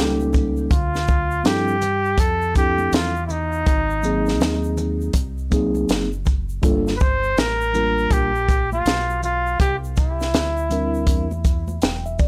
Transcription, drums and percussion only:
0.20 shaker soft
0.33 kick medium
0.33 low conga medium
0.33 shaker soft
0.57 shaker soft
0.71 kick loud
0.71 closed hi-hat medium
0.71 shaker medium
0.95 snare soft
0.95 shaker soft
1.07 kick medium
1.07 shaker soft
1.31 shaker soft
1.45 snare loud
1.45 closed hi-hat medium
1.45 low conga medium
1.45 shaker medium
1.68 shaker medium
1.82 closed hi-hat soft
1.82 low conga medium
1.82 shaker soft
2.05 shaker soft
2.18 kick medium
2.18 closed hi-hat medium
2.18 shaker medium
2.42 shaker soft
2.55 kick medium
2.55 closed hi-hat medium
2.55 shaker medium
2.55 shaker soft
2.78 high conga medium
2.78 shaker soft
2.92 snare loud
2.92 closed hi-hat medium
2.92 shaker medium
3.16 shaker soft
3.29 low conga medium
3.29 shaker soft
3.52 shaker soft
3.66 kick loud
3.66 closed hi-hat medium
3.66 shaker medium
3.90 shaker soft
4.02 shaker soft
4.02 shaker medium
4.26 snare soft
4.26 shaker soft
4.40 snare loud
4.40 closed hi-hat medium
4.40 low conga medium
4.40 shaker medium
4.63 shaker medium
4.77 low conga medium
4.77 shaker soft
5.01 shaker soft
5.13 kick medium
5.13 closed hi-hat medium
5.13 shaker medium
5.38 shaker soft
5.52 kick medium
5.52 closed hi-hat soft
5.52 shaker medium
5.52 shaker soft
5.75 high conga medium
5.75 shaker soft
5.89 snare loud
5.89 closed hi-hat medium
5.89 shaker medium
6.12 shaker soft
6.25 kick medium
6.25 low conga medium
6.25 shaker soft
6.25 shaker medium
6.49 shaker soft
6.63 kick loud
6.63 closed hi-hat medium
6.63 shaker medium
6.87 snare soft
6.87 shaker medium
6.99 kick loud
6.99 shaker soft
7.23 shaker soft
7.37 snare loud
7.37 closed hi-hat medium
7.37 low conga medium
7.37 shaker medium
7.61 shaker medium
7.74 low conga medium
7.74 shaker soft
7.98 shaker soft
8.11 kick medium
8.11 closed hi-hat loud
8.11 shaker medium
8.35 shaker soft
8.49 kick medium
8.49 closed hi-hat medium
8.49 shaker medium
8.49 shaker soft
8.72 high conga medium
8.72 shaker soft
8.86 snare medium
8.86 closed hi-hat medium
8.86 shaker medium
9.10 shaker soft
9.23 low conga medium
9.23 shaker soft
9.46 shaker soft
9.60 kick loud
9.60 closed hi-hat medium
9.60 shaker medium
9.84 shaker soft
9.96 kick medium
9.96 shaker soft
9.96 shaker medium
10.20 snare soft
10.20 shaker soft
10.34 snare loud
10.34 closed hi-hat medium
10.34 low conga medium
10.34 shaker medium
10.57 shaker medium
10.71 closed hi-hat soft
10.71 high conga soft
10.71 low conga medium
10.71 shaker soft
10.94 shaker soft
11.07 kick medium
11.07 closed hi-hat medium
11.07 high conga soft
11.07 shaker medium
11.31 high conga medium
11.31 shaker soft
11.45 kick medium
11.45 closed hi-hat medium
11.45 shaker medium
11.45 shaker soft
11.68 high conga medium
11.68 shaker soft
11.82 snare loud
11.82 closed hi-hat medium
11.82 shaker medium
12.06 shaker soft
12.19 kick medium
12.19 low conga medium
12.19 shaker soft

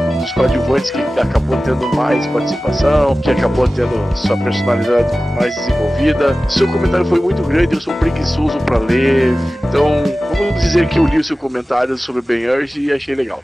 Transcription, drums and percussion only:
0.19 closed hi-hat medium
0.48 kick medium
0.48 closed hi-hat medium
0.65 closed hi-hat soft
0.77 snare loud
0.77 closed hi-hat medium
0.94 closed hi-hat soft
1.06 open hi-hat medium
1.23 closed hi-hat soft
1.35 kick loud
1.35 closed hi-hat medium
1.52 closed hi-hat soft
1.64 closed hi-hat medium
1.80 snare soft
1.80 closed hi-hat soft
1.92 snare loud
1.92 closed hi-hat medium
2.08 closed hi-hat soft
2.21 snare soft
2.21 open hi-hat medium
2.50 snare medium
2.80 kick medium
2.96 kick medium
3.09 mid tom medium
3.37 snare medium
3.54 snare medium
3.66 kick loud
3.66 crash medium
3.95 closed hi-hat medium
4.11 kick medium
4.24 snare loud
4.24 closed hi-hat medium
4.53 open hi-hat medium
4.82 closed hi-hat medium
5.11 closed hi-hat medium
5.40 snare loud
5.40 closed hi-hat medium
5.69 kick medium
5.69 open hi-hat medium
5.98 closed hi-hat medium
6.27 closed hi-hat medium
6.43 kick medium
6.56 snare medium
6.56 closed hi-hat medium
6.85 kick medium
6.85 closed hi-hat medium
7.14 closed hi-hat medium
7.43 closed hi-hat medium
7.60 kick medium
7.73 snare loud
7.73 closed hi-hat medium
8.02 kick medium
8.02 open hi-hat medium
8.30 closed hi-hat medium
8.59 closed hi-hat medium
8.76 kick medium
8.89 snare medium
8.89 closed hi-hat medium
9.18 open hi-hat medium
9.47 closed hi-hat medium
9.76 closed hi-hat medium
10.05 snare loud
10.05 closed hi-hat medium
10.34 kick medium
10.34 open hi-hat medium
10.63 kick loud
10.63 closed hi-hat medium
10.92 closed hi-hat medium
11.08 kick medium

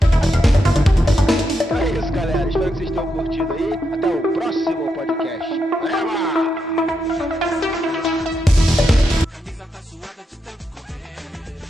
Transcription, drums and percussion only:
0.02 kick loud
0.02 closed hi-hat medium
0.02 high bongo medium
0.12 closed hi-hat medium
0.23 open hi-hat loud
0.23 high bongo soft
0.33 closed hi-hat medium
0.44 kick loud
0.44 snare loud
0.44 closed hi-hat medium
0.55 closed hi-hat medium
0.55 high bongo medium
0.65 open hi-hat medium
0.76 closed hi-hat medium
0.76 high bongo soft
0.86 kick loud
0.86 closed hi-hat medium
0.97 closed hi-hat medium
1.07 open hi-hat loud
1.07 high bongo medium
1.18 closed hi-hat medium
1.29 snare loud
1.29 closed hi-hat medium
1.29 high bongo soft
1.39 closed hi-hat medium
1.50 open hi-hat medium
1.60 closed hi-hat medium
1.60 high bongo medium
8.47 kick loud
8.47 closed hi-hat medium
8.47 crash loud
8.47 high bongo soft
8.57 closed hi-hat medium
8.68 open hi-hat loud
8.79 closed hi-hat medium
8.79 high bongo medium
8.89 kick loud
8.89 snare loud
8.89 closed hi-hat medium
9.00 closed hi-hat medium
9.00 high bongo soft
9.10 open hi-hat medium
9.21 closed hi-hat medium

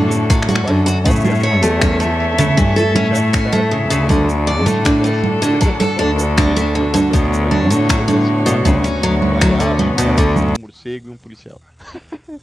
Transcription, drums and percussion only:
0.11 shaker medium
0.30 finger snap soft
0.30 kick loud
0.30 shaker medium
0.42 finger snap medium
0.49 low conga medium
0.49 shaker soft
0.56 finger snap medium
0.88 shaker medium
1.06 kick loud
1.06 shaker medium
1.11 shaker soft
1.16 shaker soft
1.20 shaker soft
1.25 low conga medium
1.25 shaker soft
1.30 shaker soft
1.35 shaker soft
1.40 shaker soft
1.63 shaker medium
1.81 finger snap medium
1.81 kick loud
1.81 low conga medium
1.81 shaker medium
2.01 shaker soft
2.39 low conga medium
2.39 shaker medium
2.58 kick medium
2.58 shaker medium
2.78 shaker soft
2.95 low conga medium
3.15 shaker medium
3.34 finger snap medium
3.34 kick loud
3.34 shaker medium
3.53 low conga medium
3.53 shaker soft
3.91 shaker medium
4.10 kick loud
4.10 low conga medium
4.10 shaker medium
4.29 shaker soft
4.67 low conga medium
4.67 shaker medium
4.86 finger snap medium
4.86 kick loud
4.86 shaker medium
5.05 shaker soft
5.24 low conga medium
5.43 shaker medium
5.62 kick medium
5.62 shaker soft
5.81 low conga medium
5.81 shaker soft
6.19 shaker medium
6.38 finger snap medium
6.38 kick loud
6.38 low conga medium
6.38 shaker soft
6.57 shaker soft
6.95 low conga medium
6.95 shaker medium
7.14 kick medium
7.14 shaker soft
7.34 shaker soft
7.52 low conga medium
7.71 shaker medium
7.90 finger snap medium
7.90 kick medium
7.90 shaker medium
8.09 low conga medium
8.09 shaker soft
8.47 shaker medium
8.66 kick medium
8.66 low conga medium
8.66 shaker soft
8.85 shaker soft
9.22 low conga medium
9.41 finger snap medium
9.41 kick medium
9.41 shaker soft
9.61 shaker soft
9.79 low conga medium
9.99 shaker medium
10.18 kick medium
10.18 shaker soft
10.36 low conga medium
10.36 shaker soft
10.42 low conga medium
10.49 low conga medium

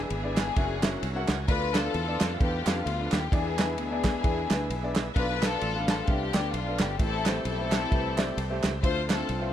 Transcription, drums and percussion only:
0.10 ride medium
0.37 snare loud
0.37 clap loud
0.37 ride medium
0.56 kick loud
0.56 ride medium
0.83 snare loud
0.83 clap loud
0.83 ride medium
1.03 ride medium
1.28 snare loud
1.28 clap loud
1.28 ride medium
1.48 kick loud
1.48 ride medium
1.75 snare loud
1.75 clap loud
1.75 ride medium
1.94 ride medium
2.21 snare loud
2.21 clap loud
2.21 ride medium
2.40 kick loud
2.40 ride medium
2.67 snare loud
2.67 clap loud
2.67 ride medium
2.87 ride medium
3.12 snare loud
3.12 clap loud
3.12 ride medium
3.32 kick loud
3.32 ride medium
3.59 snare loud
3.59 clap loud
3.59 ride medium
3.78 ride medium
4.04 kick loud
4.04 snare loud
4.04 clap medium
4.04 ride medium
4.24 kick loud
4.24 ride medium
4.50 snare loud
4.50 clap loud
4.50 ride medium
4.70 ride medium
4.96 snare loud
4.96 clap loud
4.96 ride medium
5.16 kick loud
5.16 ride medium
5.42 snare loud
5.42 clap loud
5.42 ride medium
5.61 ride medium
5.88 snare loud
5.88 clap loud
5.88 ride medium
6.07 kick loud
6.07 ride medium
6.34 snare loud
6.34 clap loud
6.34 ride medium
6.54 ride medium
6.79 snare loud
6.79 clap loud
6.79 ride medium
6.99 kick loud
6.99 ride medium
7.26 snare loud
7.26 clap loud
7.26 ride medium
7.45 ride medium
7.72 snare loud
7.72 clap loud
7.72 ride medium
7.92 kick loud
7.92 ride medium
8.18 snare loud
8.18 clap loud
8.18 ride medium
8.38 ride medium
8.64 snare loud
8.64 clap loud
8.64 ride medium
8.83 kick loud
8.83 ride medium
9.10 snare loud
9.10 clap loud
9.10 ride medium
9.29 ride medium

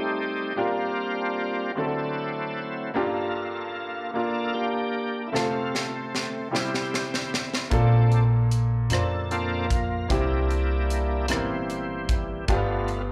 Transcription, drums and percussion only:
5.35 snare soft
5.75 snare soft
6.15 snare medium
6.55 snare medium
6.74 snare medium
6.94 snare medium
7.14 snare medium
7.34 snare medium
7.54 snare medium
7.71 kick medium
7.71 closed hi-hat medium
8.12 closed hi-hat soft
8.51 closed hi-hat medium
8.90 cross-stick medium
8.90 closed hi-hat medium
9.31 closed hi-hat soft
9.70 kick medium
9.70 closed hi-hat medium
10.10 kick medium
10.10 closed hi-hat medium
10.51 closed hi-hat soft
10.90 closed hi-hat medium
11.28 cross-stick medium
11.28 closed hi-hat medium
11.70 closed hi-hat soft
12.09 kick medium
12.09 closed hi-hat medium
12.48 kick medium
12.48 closed hi-hat medium
12.88 closed hi-hat soft

